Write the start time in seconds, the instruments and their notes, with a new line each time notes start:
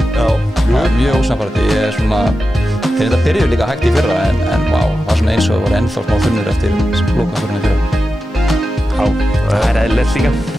Already playing: supersaw synth G#3 C4 D#4 D#5
0.00 synth pluck D#3 G#3 C4 D#4, muted clean electric guitar stroke, kick, closed hi-hat, tambourine
0.14 analog synth bass G#1, clean electric guitar G#4 C5 D#5
0.28 analog synth bass G#2, clean electric guitar G#4 C5 D#5, kick, closed hi-hat, tambourine
0.42 muted clean electric guitar stroke
0.57 analog synth bass A#1, muted clean electric guitar stroke, snare, clap, closed hi-hat, tambourine
0.71 muted clean electric guitar stroke
0.85 analog synth bass A1, clean electric guitar G#4 C5 D#5, closed hi-hat, tambourine
0.99 clean electric guitar G#4 C5 D#5
1.13 analog synth bass G#1, synth pluck D#3 G#3 C4 F4, supersaw synth C4 F4 C5, clean electric guitar G#4 C5 D#5, kick, closed hi-hat, tambourine
1.27 muted clean electric guitar stroke
1.41 muted clean electric guitar stroke, closed hi-hat
1.55 analog synth bass G#1, supersaw synth D#4 D#5, clean electric guitar G#4 C5 D#5, kick, closed hi-hat
1.70 supersaw synth C4 C5, muted clean electric guitar stroke, snare, clap, closed hi-hat, tambourine
1.84 clean electric guitar G#4 C5 D#5, closed hi-hat
1.98 analog synth bass G#1, clean electric guitar G#4 C5 D#5, kick, closed hi-hat, tambourine
2.12 supersaw synth A#3 A#4, muted clean electric guitar stroke
2.26 synth pluck D#3 G#3 C4 D#4, muted clean electric guitar stroke, kick, closed hi-hat, tambourine
2.40 analog synth bass G#1, clean electric guitar G#4 C5 D#5
2.54 analog synth bass G#2, supersaw synth G#3 G#4, clean electric guitar G#4 C5 D#5, kick, closed hi-hat, tambourine
2.69 muted clean electric guitar stroke
2.83 supersaw synth C4 C5, muted clean electric guitar stroke, snare, clap, closed hi-hat, tambourine
2.97 muted clean electric guitar stroke
3.11 analog synth bass E2, clean electric guitar G#4 C5 D#5, closed hi-hat, tambourine
3.25 clean electric guitar G#4 C5 D#5
3.39 analog synth bass D#2, synth pluck D#3 F3 A#3 D#4, supersaw synth D#3 D#4 F4 A#4 D#5, clean electric guitar F4 A#4 D#5, kick, closed hi-hat, tambourine
3.54 muted clean electric guitar stroke
3.68 muted clean electric guitar stroke, closed hi-hat, tambourine
3.82 analog synth bass D#2, supersaw synth F4 F5, clean electric guitar F4 A#4 D#5, closed hi-hat
3.96 supersaw synth D#4 D#5, muted clean electric guitar stroke, snare, clap, closed hi-hat, tambourine
4.10 clean electric guitar F4 A#4 D#5, closed hi-hat
4.24 analog synth bass F2, clean electric guitar F4 A#4 D#5, kick, closed hi-hat, tambourine
4.39 supersaw synth D#4 D#5, muted clean electric guitar stroke
4.53 synth pluck D#3 F3 A#3 D#4, muted clean electric guitar stroke, kick, closed hi-hat, tambourine
4.67 analog synth bass D#2, clean electric guitar F4 A#4 D#5
4.81 analog synth bass D#3, clean electric guitar F4 A#4 D#5, kick, closed hi-hat, tambourine
4.95 muted clean electric guitar stroke
5.09 analog synth bass D#2, muted clean electric guitar stroke, snare, clap, closed hi-hat, tambourine
5.23 muted clean electric guitar stroke
5.37 analog synth bass F2, synth pluck F3 G#3 C4 D#4, supersaw synth F3 C4 D#4 G#4, clean electric guitar D#4 G#4 C5, closed hi-hat, tambourine
5.52 clean electric guitar D#4 G#4 C5
5.66 analog synth bass F2, supersaw synth C4 C5, clean electric guitar D#4 G#4 C5, kick, closed hi-hat, tambourine
5.80 muted clean electric guitar stroke
5.94 muted clean electric guitar stroke, closed hi-hat
6.08 analog synth bass F2, supersaw synth D#4 D#5, clean electric guitar D#4 G#4 C5, kick, closed hi-hat
6.22 supersaw synth C4 C5, muted clean electric guitar stroke, snare, clap, closed hi-hat, tambourine
6.36 clean electric guitar D#4 G#4 C5, closed hi-hat
6.51 analog synth bass D#2, clean electric guitar D#4 G#4 C5, kick, closed hi-hat, tambourine
6.65 supersaw synth G#3 G#4, muted clean electric guitar stroke
6.79 synth pluck F3 G#3 C4 D#4, muted clean electric guitar stroke, kick, closed hi-hat
6.93 analog synth bass F2, clean electric guitar D#4 G#4 C5
7.07 analog synth bass F3, clean electric guitar D#4 G#4 C5, kick, closed hi-hat, tambourine
7.21 muted clean electric guitar stroke
7.36 muted clean electric guitar stroke, snare, clap, closed hi-hat, tambourine
7.50 muted clean electric guitar stroke
7.64 analog synth bass A1, clean electric guitar D#4 G#4 C5, closed hi-hat, tambourine
7.78 clean electric guitar D#4 G#4 C5
7.92 analog synth bass G#1, synth pluck D#3 G#3 C4 D#4, supersaw synth G#3 D#4 D#5, clean electric guitar D#4 G#4 C5, kick, closed hi-hat, tambourine
8.06 muted clean electric guitar stroke
8.21 muted clean electric guitar stroke, closed hi-hat
8.35 analog synth bass G#1, clean electric guitar D#4 G#4 C5, supersaw synth F4 F5, closed hi-hat
8.49 supersaw synth D#4 D#5, muted clean electric guitar stroke, snare, clap, closed hi-hat, tambourine
8.63 clean electric guitar D#4 G#4 C5, closed hi-hat
8.77 analog synth bass A#1, clean electric guitar D#4 G#4 C5, kick, closed hi-hat, tambourine
8.91 supersaw synth C4 C5, muted clean electric guitar stroke
9.05 synth pluck D#3 G#3 C4 D#4, muted clean electric guitar stroke, kick, closed hi-hat, tambourine
9.20 analog synth bass G#1, clean electric guitar D#4 G#4 C5
9.34 analog synth bass G#2, clean electric guitar D#4 G#4 C5, kick, closed hi-hat, tambourine
9.48 muted clean electric guitar stroke
9.62 analog synth bass A#1, muted clean electric guitar stroke, snare, clap, closed hi-hat, tambourine
9.76 muted clean electric guitar stroke
9.90 analog synth bass A1, clean electric guitar D#4 G#4 C5, closed hi-hat, tambourine
10.04 clean electric guitar D#4 G#4 C5
10.19 analog synth bass G#1, synth pluck D#3 G#3 C4 D#4, supersaw synth A#3 F4 A#4, clean electric guitar D#4 G#4 C5, kick, snare, closed hi-hat, tambourine
10.26 snare
10.33 muted clean electric guitar stroke, snare
10.40 snare
10.47 muted clean electric guitar stroke, snare, closed hi-hat, tambourine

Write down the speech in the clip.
Já, var mjög. ósamfærandi. Ég er svona Þegar þetta byrjuði líka hægt í fyrra En, en vá, það var svona eins og það voru ennþá smá þunnur Eftir lokum fyrir henni fyrra. Já, Það er eðlilegt líka.